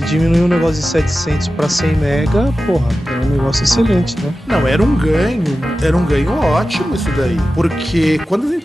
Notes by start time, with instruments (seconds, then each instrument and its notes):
0.02 clean electric guitar G#3, clav D#4 G4, closed hi-hat
0.19 picked electric bass A#1, closed hi-hat
0.34 snare, clap, closed hi-hat
0.51 clav G#3 D#4 G4, clean electric guitar A#3, muted picked electric bass stroke
0.66 picked electric bass G#1, muted clean electric guitar stroke, closed hi-hat
0.83 clav F3, clean electric guitar C4
0.98 picked electric bass F1, clav D#4 G4, muted clean electric guitar stroke, kick, closed hi-hat
1.16 clav F3
1.30 picked electric bass F2, clean electric guitar G#3, clav D#4 G4, kick, closed hi-hat
1.47 clean electric guitar G#3
1.62 clav F3, snare, clap, closed hi-hat
1.79 picked electric bass F1, clean electric guitar F3, clav G#3 D#4 G4
1.94 picked electric bass G#1, clav D#4 G4, muted clean electric guitar stroke, kick, open hi-hat
2.11 picked electric bass A1, clean electric guitar G#3, closed hi-hat
2.26 picked electric bass A#1, clav A#2 F3, clean electric guitar G#3, kick, closed hi-hat
2.58 clean electric guitar A#3, clav D#4 G#4, closed hi-hat
2.75 picked electric bass C#2, muted clean electric guitar stroke, closed hi-hat
2.90 snare, clap, closed hi-hat
3.07 clav C4 C#4 D#4 G#4, muted picked electric bass stroke
3.22 picked electric bass A#1, clean electric guitar G#3, kick, closed hi-hat
3.39 clav A#2 F3
3.54 picked electric bass A#1, clav D#4 G#4, kick, closed hi-hat
3.70 clav A#2 F3, clean electric guitar A#3
3.85 picked electric bass A#2, clav D#4 G#4, muted clean electric guitar stroke, kick, closed hi-hat
4.03 clean electric guitar A#3
4.17 muted clean electric guitar stroke, snare, clap, closed hi-hat
4.50 picked electric bass A#1, clean electric guitar A#3, clav C4 C#4 D#4 G#4, open hi-hat
4.67 picked electric bass A1, clean electric guitar G#3, closed hi-hat
4.82 picked electric bass A#1, clav A#2 F3, clean electric guitar A#3, kick, closed hi-hat
4.99 muted clean electric guitar stroke
5.13 clean electric guitar C#4, clav D#4 G#4, closed hi-hat
5.31 closed hi-hat
5.46 snare, clap, closed hi-hat
5.62 clean electric guitar A#3, clav C4 C#4 D#4 G#4, muted picked electric bass stroke
5.79 picked electric bass C#2, muted clean electric guitar stroke, closed hi-hat
5.95 clav A#2 F3, clean electric guitar G#3
6.10 picked electric bass A#1, clav D#4 G#4, muted clean electric guitar stroke, kick, closed hi-hat
6.27 clav A#2 F3
6.42 picked electric bass A#2, clean electric guitar G#3, clav D#4 G#4, kick, closed hi-hat
6.59 clean electric guitar A#3
6.73 clav A#2 F3, snare, clap, closed hi-hat
6.91 picked electric bass D#2, clean electric guitar G#3
7.06 picked electric bass D#1, clav C4 C#4 D#4 G#4, muted clean electric guitar stroke, kick, open hi-hat
7.23 picked electric bass E1, clean electric guitar F3, clav D#4 G#4, closed hi-hat
7.38 picked electric bass F1, clav F3, clean electric guitar G#3, kick, closed hi-hat
7.70 clean electric guitar A#3, clav D#4 G4, closed hi-hat
7.88 picked electric bass G#1, muted clean electric guitar stroke, closed hi-hat
8.03 snare, clap, closed hi-hat
8.19 clav G#3 D#4 G4, muted picked electric bass stroke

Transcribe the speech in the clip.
diminuir um negócio de 700 para 100 mega, porra, é um negócio excelente, né? Não, era um ganho, era um ganho ótimo isso daí. Porque quando